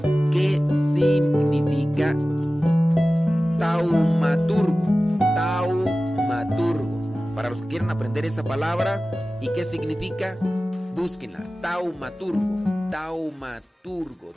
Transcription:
0.04 2.62 D3 medium
0.04 0.69 D4 soft
0.04 1.97 F#4 soft
0.04 0.38 A4 soft
0.04 1.33 D5 loud
0.39 0.69 A4 soft
0.69 1.96 D4 medium
0.69 1.01 C#5 medium
1.01 1.66 B4 medium
1.34 2.62 A2 medium
1.34 2.29 A4 medium
1.66 2.29 C#5 medium
1.97 2.58 D4 medium
1.97 2.58 F#4 soft
2.30 2.58 A4 soft
2.62 3.90 E3 medium
2.62 3.58 C#5 medium
2.97 3.92 E5 loud
3.27 3.87 A3 medium
3.59 3.87 A4 soft
3.90 5.19 E3 medium
3.90 4.54 G#3 soft
3.90 5.15 G#4 medium
3.90 4.22 B4 soft
3.90 5.20 E5 medium
4.23 5.15 B4 soft
4.54 4.87 F#3 medium
4.87 5.19 G#3 medium
5.19 6.47 A2 medium
5.19 5.84 C#4 soft
5.19 5.51 E4 soft
5.19 5.85 F#5 loud
5.53 6.81 E4 soft
5.85 7.14 C#4 medium
5.85 6.18 E5 loud
6.18 6.50 F#5 medium
6.48 7.79 A2 medium
6.48 7.50 E5 medium
6.82 7.14 E4 soft
7.15 7.77 C#4 medium
7.15 8.45 E4 soft
7.50 8.79 A4 soft
7.80 10.40 A2 medium
8.46 9.11 C#5 medium
8.79 9.76 E5 loud
9.12 9.44 C#5 medium
9.46 10.09 B4 medium
9.78 10.41 A4 medium
10.10 10.41 B4 medium
10.41 12.64 F#3 medium
10.41 12.01 A4 medium
11.38 12.33 A3 soft
12.02 12.92 C#5 soft
12.33 12.65 G#3 medium
12.65 12.92 F#3 medium

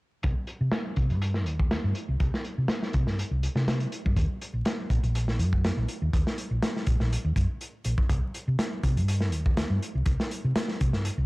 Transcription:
0.23 0.32 C2 medium
0.23 kick loud
0.23 closed hi-hat medium
0.47 closed hi-hat medium
0.61 0.68 C3 medium
0.72 snare loud
0.72 closed hi-hat medium
0.96 1.12 C3 medium
0.96 kick medium
0.96 closed hi-hat medium
1.10 1.46 G2 medium
1.10 closed hi-hat soft
1.22 closed hi-hat medium
1.34 snare soft
1.46 1.77 D#2 medium
1.46 closed hi-hat medium
1.59 kick medium
1.71 snare loud
1.71 closed hi-hat medium
1.84 1.91 G2 medium
1.95 closed hi-hat medium
2.09 2.16 C2 medium
2.20 2.29 C2 medium
2.20 kick loud
2.20 closed hi-hat medium
2.34 snare soft
2.44 closed hi-hat medium
2.58 2.65 C3 medium
2.68 snare loud
2.68 closed hi-hat medium
2.83 snare soft
2.93 3.07 C3 medium
2.93 kick medium
2.93 closed hi-hat medium
3.07 3.22 G2 medium
3.07 snare soft
3.19 closed hi-hat medium
3.31 3.46 C2 medium
3.43 closed hi-hat medium
3.55 3.85 C3 medium
3.55 snare soft
3.68 snare loud
3.68 closed hi-hat medium
3.80 closed hi-hat soft
3.92 closed hi-hat medium
4.05 4.13 G2 medium
4.05 kick medium
4.16 4.25 D#2 medium
4.16 kick loud
4.16 closed hi-hat medium
4.41 closed hi-hat medium
4.53 4.61 A#1 medium
4.65 snare loud
4.65 closed hi-hat medium
4.90 4.99 A#1 medium
4.90 kick medium
4.90 closed hi-hat medium
5.03 5.41 A#1 medium
5.03 closed hi-hat soft
5.15 closed hi-hat medium
5.28 snare soft
5.39 5.70 F#2 medium
5.39 closed hi-hat medium
5.53 kick medium
5.64 snare loud
5.64 closed hi-hat medium
5.77 5.85 A#1 medium
5.88 closed hi-hat medium
6.02 6.09 D#2 medium
6.13 6.22 D#2 medium
6.13 kick loud
6.13 closed hi-hat medium
6.27 snare medium
6.38 closed hi-hat medium
6.51 6.58 A#1 medium
6.62 snare loud
6.62 closed hi-hat medium
6.76 snare soft
6.86 6.96 A#1 medium
6.86 kick medium
6.86 closed hi-hat medium
7.00 7.15 A#1 medium
7.00 snare soft
7.13 closed hi-hat medium
7.25 7.35 D#2 medium
7.36 7.45 F#2 medium
7.36 kick medium
7.36 closed hi-hat medium
7.61 closed hi-hat medium
7.84 7.94 A#1 medium
7.84 closed hi-hat medium
7.98 kick medium
8.09 8.18 C2 medium
8.09 kick loud
8.09 closed hi-hat medium
8.34 closed hi-hat medium
8.48 8.55 C3 medium
8.59 snare loud
8.59 closed hi-hat medium
8.83 8.98 C3 medium
8.83 kick medium
8.83 closed hi-hat medium
8.96 9.32 G2 medium
8.96 closed hi-hat soft
9.08 closed hi-hat medium
9.21 snare soft
9.32 9.63 D#2 medium
9.32 closed hi-hat medium
9.46 kick medium
9.57 snare loud
9.57 closed hi-hat medium
9.70 9.78 G2 medium
9.82 closed hi-hat medium
9.95 10.03 C2 medium
10.06 10.15 C2 medium
10.06 kick loud
10.06 closed hi-hat medium
10.20 snare medium
10.31 closed hi-hat medium
10.44 10.52 C3 medium
10.56 snare loud
10.56 closed hi-hat medium
10.68 snare soft
10.81 10.94 C3 medium
10.81 kick medium
10.81 closed hi-hat medium
10.93 11.09 G2 medium
10.93 snare soft
11.05 closed hi-hat medium
11.18 11.25 C2 medium

